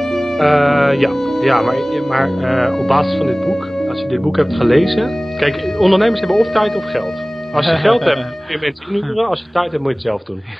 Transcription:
0.00 0.39 F2 soft
0.00 0.69 D4 soft
0.00 0.11 F4 soft
0.00 0.67 D5 medium
0.00 0.69 F5 soft
0.11 0.56 F4 soft
0.39 0.67 F2 soft
0.66 2.44 B1 soft
0.66 2.47 B4 medium
0.97 1.44 C#4 soft
1.28 1.74 D#4 soft
1.56 2.04 C#5 soft
1.87 2.36 D#4 soft
2.18 2.67 F#2 soft
2.49 2.99 C#4 soft
2.49 3.94 C#5 soft
2.80 3.32 F#2 soft
3.13 3.66 D#4 soft
3.45 4.00 C#5 soft
3.79 4.35 D#4 soft
4.14 4.49 F#2 soft
4.48 8.35 D#2 soft
4.48 8.34 D#5 soft
4.57 8.42 D#3 soft
4.63 8.49 D#4 soft
4.70 8.56 F#4 soft
4.77 8.63 A#4 soft
4.84 8.70 F#5 soft

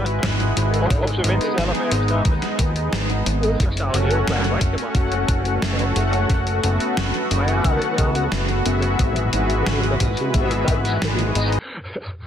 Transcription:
0.00 0.19 G#1 medium
0.00 3.56 G#3 medium
0.00 0.88 E4 medium
0.00 0.86 F#4 medium
0.00 0.88 B4 medium
0.06 closed hi-hat soft
0.23 0.53 G#1 loud
0.23 snare loud
0.23 closed hi-hat medium
0.40 closed hi-hat soft
0.57 0.87 G#1 medium
0.57 closed hi-hat medium
0.74 closed hi-hat soft
0.90 1.21 G#1 medium
0.90 3.58 B3 medium
0.90 3.58 D#4 medium
0.90 kick loud
0.90 closed hi-hat medium
1.07 closed hi-hat soft
1.24 1.39 G#1 medium
1.24 closed hi-hat medium
1.41 closed hi-hat soft
1.58 1.73 G#1 medium
1.58 snare loud
1.58 closed hi-hat medium
1.75 closed hi-hat soft
1.91 2.22 G#1 loud
1.91 closed hi-hat medium
2.08 closed hi-hat soft
2.25 2.40 D#2 medium
2.25 kick loud
2.25 closed hi-hat medium
2.42 snare soft
2.42 closed hi-hat soft
2.59 2.89 D#2 medium
2.59 kick loud
2.59 closed hi-hat medium
2.76 closed hi-hat soft
2.93 3.23 G#1 medium
2.93 snare loud
2.93 closed hi-hat medium
3.10 closed hi-hat soft
3.26 3.57 G#1 medium
3.26 closed hi-hat medium
3.43 closed hi-hat soft
3.60 3.90 F#1 loud
3.60 8.96 A3 medium
3.60 6.27 C#4 medium
3.60 11.59 F#4 medium
3.60 kick loud
3.60 closed hi-hat medium
3.77 closed hi-hat soft
3.94 4.24 F#1 medium
3.94 4.40 C#4 medium
3.94 4.40 F#4 medium
3.94 4.40 A4 medium
3.94 4.40 F#5 medium
3.94 closed hi-hat medium
4.11 closed hi-hat soft
4.27 4.58 F#1 loud
4.27 snare loud
4.27 closed hi-hat medium
4.44 4.53 C#4 medium
4.44 4.53 F#4 medium
4.44 4.53 A4 medium
4.44 4.53 F#5 medium
4.44 closed hi-hat soft
4.61 4.76 F#1 medium
4.61 kick medium
4.61 closed hi-hat medium
4.78 closed hi-hat soft
4.95 5.25 F#1 medium
4.95 5.41 C#4 medium
4.95 5.41 F#4 medium
4.95 5.41 A4 medium
4.95 5.41 F#5 medium
4.95 kick loud
4.95 closed hi-hat medium
5.12 closed hi-hat soft
5.28 5.59 F#1 medium
5.28 kick loud
5.28 closed hi-hat medium
5.45 5.54 C#4 medium
5.45 5.54 F#4 medium
5.45 5.54 A4 medium
5.45 5.54 F#5 medium
5.45 closed hi-hat soft
5.62 5.93 F#1 loud
5.62 snare loud
5.62 closed hi-hat medium
5.79 closed hi-hat soft
5.96 6.26 F#1 medium
5.96 6.59 C#4 medium
5.96 6.59 F#4 medium
5.96 6.59 A4 medium
5.96 6.59 F#5 loud
5.96 closed hi-hat medium
6.13 closed hi-hat soft
6.30 6.60 F#1 medium
6.30 8.97 B3 medium
6.30 kick loud
6.30 closed hi-hat medium
6.47 closed hi-hat soft
6.63 6.79 F#1 medium
6.63 7.10 C#4 medium
6.63 7.10 F#4 medium
6.63 7.10 A4 medium
6.63 7.10 F#5 medium
6.63 closed hi-hat medium
6.80 closed hi-hat soft
6.97 7.12 F#1 medium
6.97 snare loud
6.97 closed hi-hat medium
7.14 7.23 C#4 medium
7.14 7.23 F#4 medium
7.14 7.23 A4 medium
7.14 7.23 F#5 medium
7.14 closed hi-hat soft
7.31 7.61 F#1 loud
7.31 closed hi-hat medium
7.48 closed hi-hat soft
7.64 7.80 C#2 medium
7.64 8.11 C#4 medium
7.64 8.11 F#4 medium
7.64 8.11 A4 medium
7.64 8.11 F#5 loud
7.64 kick loud
7.64 closed hi-hat medium
7.82 closed hi-hat soft
7.98 8.28 C#2 medium
7.98 kick loud
7.98 closed hi-hat medium
8.15 8.24 C#4 medium
8.15 8.24 F#4 medium
8.15 8.24 A4 medium
8.15 8.24 F#5 medium
8.15 closed hi-hat soft
8.32 8.62 F#1 loud
8.32 snare loud
8.32 closed hi-hat medium
8.49 closed hi-hat soft
8.65 8.96 F#1 loud
8.65 9.29 B3 medium
8.65 9.29 F#4 medium
8.65 9.29 G#4 medium
8.65 9.29 E5 loud
8.65 closed hi-hat medium
8.82 closed hi-hat soft
8.99 9.30 G#1 medium
8.99 11.59 E3 medium
8.99 11.59 G#3 medium
8.99 11.59 B4 medium
8.99 kick loud
8.99 closed hi-hat medium
9.16 closed hi-hat soft
9.33 9.63 G#1 medium
9.33 9.80 B3 medium
9.33 9.80 F#4 medium
9.33 9.80 G#4 medium
9.33 9.80 E5 medium
9.33 closed hi-hat medium
9.50 closed hi-hat soft
9.66 9.97 G#1 medium
9.66 snare loud
9.66 closed hi-hat medium
9.83 9.92 B3 medium
9.83 9.92 F#4 medium
9.83 9.92 G#4 medium
9.83 9.92 E5 medium
9.83 closed hi-hat soft
10.00 10.16 G#1 medium
10.00 kick medium
10.00 closed hi-hat medium
10.17 closed hi-hat soft
10.34 10.64 G#1 medium
10.34 10.81 B3 medium
10.34 10.81 F#4 medium
10.34 10.81 G#4 medium
10.34 10.81 E5 loud
10.34 kick loud
10.34 closed hi-hat medium
10.51 closed hi-hat soft
10.68 10.98 G#1 medium
10.68 kick medium
10.68 closed hi-hat medium
10.85 10.94 B3 medium
10.85 10.94 F#4 medium
10.85 10.94 G#4 medium
10.85 10.94 E5 medium
10.85 closed hi-hat soft
11.02 11.32 G#1 loud
11.02 snare loud
11.02 closed hi-hat medium
11.19 closed hi-hat soft
11.35 11.59 G#1 loud
11.35 11.59 B3 medium
11.35 11.59 D#4 medium
11.35 11.59 G#4 medium
11.35 11.59 D#5 loud
11.35 closed hi-hat medium
11.52 closed hi-hat soft

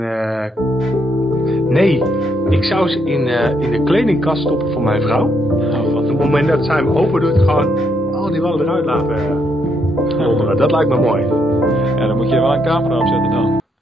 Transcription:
0.57 1.96 C2 soft
0.57 0.94 A4 medium
0.94 1.51 E4 soft
0.94 1.30 G4 soft
1.31 1.87 E3 soft
1.31 1.65 A4 soft
1.65 2.22 E4 soft
1.65 2.00 B4 soft
2.01 2.57 G2 soft
2.01 3.06 C5 medium
2.38 2.93 E4 soft
2.71 3.27 E3 soft
3.06 3.42 E4 soft
3.06 3.41 B4 soft
3.40 4.78 D2 soft
3.40 4.46 A4 medium
3.79 4.33 D4 soft
4.12 4.68 F3 soft
4.46 5.03 D4 soft
4.46 4.81 C5 soft
4.82 5.38 A2 soft
4.82 5.16 B4 soft
5.17 5.72 D4 soft
5.17 5.51 C5 soft
5.50 6.06 F3 soft
5.50 5.85 D5 medium
5.84 6.21 D4 soft
5.84 6.18 A4 soft
6.19 7.55 C2 soft
6.19 6.54 A4 medium
6.53 7.10 E4 soft
6.53 6.88 G4 soft
6.86 7.44 E3 soft
6.86 7.22 A4 soft
7.22 7.79 E4 soft
7.22 7.57 B4 medium
7.57 8.13 G2 soft
7.57 8.59 C5 medium
7.92 8.46 E4 soft
8.26 8.80 E3 soft
8.57 8.93 E4 soft
8.57 8.92 B4 medium
8.93 10.27 D2 soft
8.93 9.96 A4 medium
9.29 9.84 D4 soft
9.64 10.17 F3 soft
9.97 10.52 D4 soft
9.97 10.31 C5 medium
10.28 10.84 A2 soft
10.28 10.63 B4 soft
10.62 11.18 D4 soft
10.62 10.97 C5 soft
10.96 11.52 F3 soft
10.96 11.31 D5 medium
11.31 11.65 D4 soft
11.31 11.65 A4 medium
11.62 13.00 C2 soft
11.62 12.31 C5 medium
11.99 12.54 E4 soft
12.31 12.90 E3 soft
12.31 13.03 E5 medium
12.68 13.25 E4 soft
13.01 13.59 G2 soft
13.01 13.60 A5 medium
13.37 13.60 E4 soft

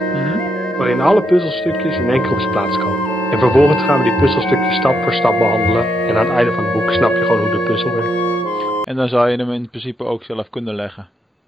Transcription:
0.00 0.18 A#2 soft
0.00 0.72 F#3 soft
0.00 0.56 D#4 soft
0.00 0.72 C5 soft
0.00 0.41 D#5 medium
0.29 1.09 A#2 soft
0.40 0.49 F5 soft
0.48 0.58 D#5 soft
0.56 0.66 C#5 soft
0.64 0.74 D#5 soft
0.73 1.19 F#3 soft
0.73 1.18 D#4 soft
0.73 1.18 C5 soft
1.19 2.05 A2 soft
1.19 2.16 D#5 medium
1.67 2.60 F#3 soft
1.67 2.60 D#4 soft
1.67 2.61 C5 soft
2.15 2.97 A2 medium
2.15 3.07 C6 medium
2.62 3.51 F#3 soft
2.62 3.51 D#4 soft
2.62 3.51 C5 soft
3.06 3.87 A2 medium
3.06 4.43 A5 medium
3.53 4.41 F#3 soft
3.53 4.41 D#4 soft
3.53 4.41 C5 soft
3.97 4.76 A2 medium
4.41 4.84 F#3 soft
4.41 4.86 D#4 soft
4.41 4.86 C5 soft
4.41 4.85 F#5 medium
4.85 5.63 A#2 medium
4.85 5.28 F3 soft
4.85 5.29 F4 soft
4.85 5.29 C#5 soft
4.85 5.76 F5 medium
5.30 6.17 F3 soft
5.30 6.17 F4 soft
5.30 6.17 C#5 soft
5.74 6.53 A#2 medium
5.74 6.34 D#5 medium
6.18 7.07 F3 soft
6.18 7.07 F4 soft
6.18 7.08 C#5 medium
6.63 7.43 A#2 medium
6.63 8.00 C#5 medium
7.09 7.97 F3 soft
7.09 7.84 F4 soft
7.09 7.98 C#5 soft
7.54 8.34 A#2 medium
7.99 8.44 F3 soft
7.99 8.44 F4 soft
7.99 8.44 C#5 soft
7.99 8.44 C#6 medium
8.44 8.84 G#2 medium
8.44 8.84 C6 medium

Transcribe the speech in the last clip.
Mhm. Waarin alle puzzelstukjes in één keer op zijn plaats komen. En vervolgens gaan we die puzzelstukjes stap voor stap behandelen. En aan het einde van het boek snap je gewoon hoe de puzzel werkt. En dan zou je hem in principe ook zelf kunnen leggen.